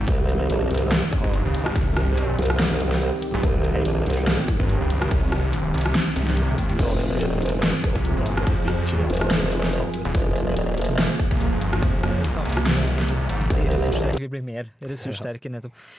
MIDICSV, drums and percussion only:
0, 0, Header, 1, 2, 480
1, 0, Start_track
1, 0, Key_signature, -4, "minor"
1, 0, Tempo, 419580
1, 89, Time_signature, 4, 2, 24, 8
1, 16221, End_track
2, 0, Start_track
2, 0, Title_t, "Drums"
2, 88, Note_on_c, 9, 42, 74
2, 89, Note_on_c, 9, 36, 119
2, 203, Note_off_c, 9, 36, 0
2, 203, Note_off_c, 9, 42, 0
2, 329, Note_on_c, 9, 42, 51
2, 444, Note_off_c, 9, 42, 0
2, 569, Note_on_c, 9, 42, 81
2, 683, Note_off_c, 9, 42, 0
2, 808, Note_on_c, 9, 42, 47
2, 852, Note_off_c, 9, 42, 0
2, 852, Note_on_c, 9, 42, 58
2, 888, Note_off_c, 9, 42, 0
2, 888, Note_on_c, 9, 42, 76
2, 1003, Note_off_c, 9, 42, 0
2, 1048, Note_on_c, 9, 37, 54
2, 1048, Note_on_c, 9, 38, 111
2, 1048, Note_on_c, 9, 42, 73
2, 1163, Note_off_c, 9, 37, 0
2, 1163, Note_off_c, 9, 38, 0
2, 1163, Note_off_c, 9, 42, 0
2, 1289, Note_on_c, 9, 36, 105
2, 1289, Note_on_c, 9, 42, 51
2, 1403, Note_off_c, 9, 36, 0
2, 1403, Note_off_c, 9, 42, 0
2, 1420, Note_on_c, 9, 36, 61
2, 1528, Note_on_c, 9, 42, 52
2, 1534, Note_off_c, 9, 36, 0
2, 1643, Note_off_c, 9, 42, 0
2, 1768, Note_on_c, 9, 42, 78
2, 1882, Note_off_c, 9, 42, 0
2, 1900, Note_on_c, 9, 37, 82
2, 1900, Note_on_c, 9, 42, 35
2, 2009, Note_off_c, 9, 42, 0
2, 2009, Note_on_c, 9, 36, 113
2, 2009, Note_on_c, 9, 42, 78
2, 2015, Note_off_c, 9, 37, 0
2, 2123, Note_off_c, 9, 36, 0
2, 2123, Note_off_c, 9, 42, 0
2, 2249, Note_on_c, 9, 37, 85
2, 2249, Note_on_c, 9, 42, 51
2, 2363, Note_off_c, 9, 37, 0
2, 2363, Note_off_c, 9, 42, 0
2, 2489, Note_on_c, 9, 42, 78
2, 2604, Note_off_c, 9, 42, 0
2, 2729, Note_on_c, 9, 42, 46
2, 2772, Note_off_c, 9, 42, 0
2, 2772, Note_on_c, 9, 42, 60
2, 2809, Note_off_c, 9, 42, 0
2, 2809, Note_on_c, 9, 42, 76
2, 2860, Note_on_c, 9, 37, 82
2, 2923, Note_off_c, 9, 42, 0
2, 2969, Note_on_c, 9, 38, 113
2, 2969, Note_on_c, 9, 42, 75
2, 2974, Note_off_c, 9, 37, 0
2, 3083, Note_off_c, 9, 38, 0
2, 3083, Note_off_c, 9, 42, 0
2, 3209, Note_on_c, 9, 42, 48
2, 3323, Note_off_c, 9, 42, 0
2, 3340, Note_on_c, 9, 38, 35
2, 3448, Note_on_c, 9, 42, 51
2, 3454, Note_off_c, 9, 38, 0
2, 3562, Note_off_c, 9, 42, 0
2, 3688, Note_on_c, 9, 42, 77
2, 3802, Note_off_c, 9, 42, 0
2, 3819, Note_on_c, 9, 42, 35
2, 3928, Note_off_c, 9, 42, 0
2, 3928, Note_on_c, 9, 36, 111
2, 3928, Note_on_c, 9, 42, 78
2, 4042, Note_off_c, 9, 42, 0
2, 4043, Note_off_c, 9, 36, 0
2, 4168, Note_on_c, 9, 42, 50
2, 4282, Note_off_c, 9, 42, 0
2, 4408, Note_on_c, 9, 42, 84
2, 4522, Note_off_c, 9, 42, 0
2, 4648, Note_on_c, 9, 42, 49
2, 4692, Note_off_c, 9, 42, 0
2, 4692, Note_on_c, 9, 42, 62
2, 4728, Note_off_c, 9, 42, 0
2, 4728, Note_on_c, 9, 42, 81
2, 4843, Note_off_c, 9, 42, 0
2, 4888, Note_on_c, 9, 37, 56
2, 4888, Note_on_c, 9, 38, 111
2, 4888, Note_on_c, 9, 42, 75
2, 5003, Note_off_c, 9, 37, 0
2, 5003, Note_off_c, 9, 38, 0
2, 5003, Note_off_c, 9, 42, 0
2, 5129, Note_on_c, 9, 36, 103
2, 5129, Note_on_c, 9, 42, 54
2, 5243, Note_off_c, 9, 36, 0
2, 5243, Note_off_c, 9, 42, 0
2, 5260, Note_on_c, 9, 36, 60
2, 5369, Note_on_c, 9, 42, 51
2, 5374, Note_off_c, 9, 36, 0
2, 5483, Note_off_c, 9, 42, 0
2, 5609, Note_on_c, 9, 42, 79
2, 5723, Note_off_c, 9, 42, 0
2, 5740, Note_on_c, 9, 37, 86
2, 5740, Note_on_c, 9, 42, 37
2, 5848, Note_off_c, 9, 42, 0
2, 5848, Note_on_c, 9, 42, 80
2, 5849, Note_on_c, 9, 36, 117
2, 5854, Note_off_c, 9, 37, 0
2, 5962, Note_off_c, 9, 42, 0
2, 5963, Note_off_c, 9, 36, 0
2, 6089, Note_on_c, 9, 37, 82
2, 6089, Note_on_c, 9, 42, 53
2, 6203, Note_off_c, 9, 37, 0
2, 6203, Note_off_c, 9, 42, 0
2, 6328, Note_on_c, 9, 42, 85
2, 6443, Note_off_c, 9, 42, 0
2, 6568, Note_on_c, 9, 42, 51
2, 6612, Note_off_c, 9, 42, 0
2, 6612, Note_on_c, 9, 42, 64
2, 6648, Note_off_c, 9, 42, 0
2, 6648, Note_on_c, 9, 42, 81
2, 6699, Note_on_c, 9, 37, 83
2, 6762, Note_off_c, 9, 42, 0
2, 6808, Note_on_c, 9, 38, 110
2, 6808, Note_on_c, 9, 42, 80
2, 6813, Note_off_c, 9, 37, 0
2, 6923, Note_off_c, 9, 38, 0
2, 6923, Note_off_c, 9, 42, 0
2, 7048, Note_on_c, 9, 42, 52
2, 7163, Note_off_c, 9, 42, 0
2, 7179, Note_on_c, 9, 38, 36
2, 7288, Note_on_c, 9, 42, 55
2, 7294, Note_off_c, 9, 38, 0
2, 7402, Note_off_c, 9, 42, 0
2, 7528, Note_on_c, 9, 42, 83
2, 7529, Note_on_c, 9, 36, 61
2, 7643, Note_off_c, 9, 36, 0
2, 7643, Note_off_c, 9, 42, 0
2, 7660, Note_on_c, 9, 42, 39
2, 7767, Note_off_c, 9, 42, 0
2, 7767, Note_on_c, 9, 42, 86
2, 7767, Note_on_c, 9, 49, 78
2, 7769, Note_on_c, 9, 36, 122
2, 7882, Note_off_c, 9, 42, 0
2, 7882, Note_off_c, 9, 49, 0
2, 7883, Note_off_c, 9, 36, 0
2, 8008, Note_on_c, 9, 42, 56
2, 8122, Note_off_c, 9, 42, 0
2, 8248, Note_on_c, 9, 42, 87
2, 8362, Note_off_c, 9, 42, 0
2, 8487, Note_on_c, 9, 42, 51
2, 8532, Note_off_c, 9, 42, 0
2, 8532, Note_on_c, 9, 42, 68
2, 8568, Note_off_c, 9, 42, 0
2, 8568, Note_on_c, 9, 42, 80
2, 8683, Note_off_c, 9, 42, 0
2, 8728, Note_on_c, 9, 37, 51
2, 8728, Note_on_c, 9, 38, 113
2, 8728, Note_on_c, 9, 42, 83
2, 8842, Note_off_c, 9, 37, 0
2, 8842, Note_off_c, 9, 38, 0
2, 8842, Note_off_c, 9, 42, 0
2, 8968, Note_on_c, 9, 36, 106
2, 8969, Note_on_c, 9, 42, 54
2, 9082, Note_off_c, 9, 36, 0
2, 9083, Note_off_c, 9, 42, 0
2, 9100, Note_on_c, 9, 36, 60
2, 9209, Note_on_c, 9, 42, 54
2, 9214, Note_off_c, 9, 36, 0
2, 9323, Note_off_c, 9, 42, 0
2, 9448, Note_on_c, 9, 42, 81
2, 9563, Note_off_c, 9, 42, 0
2, 9580, Note_on_c, 9, 37, 83
2, 9580, Note_on_c, 9, 42, 39
2, 9688, Note_off_c, 9, 42, 0
2, 9688, Note_on_c, 9, 36, 127
2, 9688, Note_on_c, 9, 42, 87
2, 9694, Note_off_c, 9, 37, 0
2, 9802, Note_off_c, 9, 42, 0
2, 9803, Note_off_c, 9, 36, 0
2, 9929, Note_on_c, 9, 37, 75
2, 9929, Note_on_c, 9, 42, 55
2, 10043, Note_off_c, 9, 37, 0
2, 10043, Note_off_c, 9, 42, 0
2, 10169, Note_on_c, 9, 42, 88
2, 10283, Note_off_c, 9, 42, 0
2, 10409, Note_on_c, 9, 42, 53
2, 10452, Note_off_c, 9, 42, 0
2, 10452, Note_on_c, 9, 42, 65
2, 10488, Note_off_c, 9, 42, 0
2, 10488, Note_on_c, 9, 42, 83
2, 10539, Note_on_c, 9, 37, 81
2, 10602, Note_off_c, 9, 42, 0
2, 10648, Note_on_c, 9, 38, 115
2, 10648, Note_on_c, 9, 42, 80
2, 10654, Note_off_c, 9, 37, 0
2, 10762, Note_off_c, 9, 38, 0
2, 10762, Note_off_c, 9, 42, 0
2, 10888, Note_on_c, 9, 42, 54
2, 11002, Note_off_c, 9, 42, 0
2, 11019, Note_on_c, 9, 38, 41
2, 11128, Note_on_c, 9, 42, 53
2, 11134, Note_off_c, 9, 38, 0
2, 11243, Note_off_c, 9, 42, 0
2, 11367, Note_on_c, 9, 42, 83
2, 11482, Note_off_c, 9, 42, 0
2, 11500, Note_on_c, 9, 42, 40
2, 11608, Note_off_c, 9, 42, 0
2, 11608, Note_on_c, 9, 36, 122
2, 11608, Note_on_c, 9, 42, 83
2, 11722, Note_off_c, 9, 42, 0
2, 11723, Note_off_c, 9, 36, 0
2, 11848, Note_on_c, 9, 42, 56
2, 11962, Note_off_c, 9, 42, 0
2, 12087, Note_on_c, 9, 42, 84
2, 12202, Note_off_c, 9, 42, 0
2, 12328, Note_on_c, 9, 42, 50
2, 12372, Note_off_c, 9, 42, 0
2, 12372, Note_on_c, 9, 42, 66
2, 12408, Note_off_c, 9, 42, 0
2, 12408, Note_on_c, 9, 42, 84
2, 12522, Note_off_c, 9, 42, 0
2, 12568, Note_on_c, 9, 37, 47
2, 12568, Note_on_c, 9, 38, 123
2, 12568, Note_on_c, 9, 42, 75
2, 12682, Note_off_c, 9, 37, 0
2, 12682, Note_off_c, 9, 38, 0
2, 12682, Note_off_c, 9, 42, 0
2, 12808, Note_on_c, 9, 36, 115
2, 12808, Note_on_c, 9, 42, 51
2, 12922, Note_off_c, 9, 36, 0
2, 12923, Note_off_c, 9, 42, 0
2, 12939, Note_on_c, 9, 36, 67
2, 13048, Note_on_c, 9, 42, 53
2, 13054, Note_off_c, 9, 36, 0
2, 13163, Note_off_c, 9, 42, 0
2, 13287, Note_on_c, 9, 42, 83
2, 13402, Note_off_c, 9, 42, 0
2, 13419, Note_on_c, 9, 37, 78
2, 13419, Note_on_c, 9, 42, 37
2, 13528, Note_off_c, 9, 42, 0
2, 13528, Note_on_c, 9, 36, 127
2, 13528, Note_on_c, 9, 42, 77
2, 13533, Note_off_c, 9, 37, 0
2, 13642, Note_off_c, 9, 36, 0
2, 13642, Note_off_c, 9, 42, 0
2, 13768, Note_on_c, 9, 37, 75
2, 13768, Note_on_c, 9, 42, 51
2, 13882, Note_off_c, 9, 37, 0
2, 13882, Note_off_c, 9, 42, 0
2, 14008, Note_on_c, 9, 42, 86
2, 14122, Note_off_c, 9, 42, 0
2, 14248, Note_on_c, 9, 42, 47
2, 14292, Note_off_c, 9, 42, 0
2, 14292, Note_on_c, 9, 42, 64
2, 14328, Note_off_c, 9, 42, 0
2, 14328, Note_on_c, 9, 42, 79
2, 14379, Note_on_c, 9, 37, 80
2, 14443, Note_off_c, 9, 42, 0
2, 14488, Note_on_c, 9, 38, 120
2, 14488, Note_on_c, 9, 42, 74
2, 14494, Note_off_c, 9, 37, 0
2, 14602, Note_off_c, 9, 38, 0
2, 14602, Note_off_c, 9, 42, 0
2, 14728, Note_on_c, 9, 42, 54
2, 14842, Note_off_c, 9, 42, 0
2, 14861, Note_on_c, 9, 38, 38
2, 14969, Note_on_c, 9, 42, 54
2, 14975, Note_off_c, 9, 38, 0
2, 15083, Note_off_c, 9, 42, 0
2, 15209, Note_on_c, 9, 42, 81
2, 15323, Note_off_c, 9, 42, 0
2, 15340, Note_on_c, 9, 42, 36
2, 15448, Note_on_c, 9, 36, 122
2, 15449, Note_off_c, 9, 42, 0
2, 15449, Note_on_c, 9, 42, 81
2, 15563, Note_off_c, 9, 36, 0
2, 15563, Note_off_c, 9, 42, 0
2, 15688, Note_on_c, 9, 42, 51
2, 15803, Note_off_c, 9, 42, 0
2, 15929, Note_on_c, 9, 42, 77
2, 16043, Note_off_c, 9, 42, 0
2, 16169, Note_on_c, 9, 42, 47
2, 16221, Note_off_c, 9, 42, 0
2, 16221, End_track
0, 0, End_of_file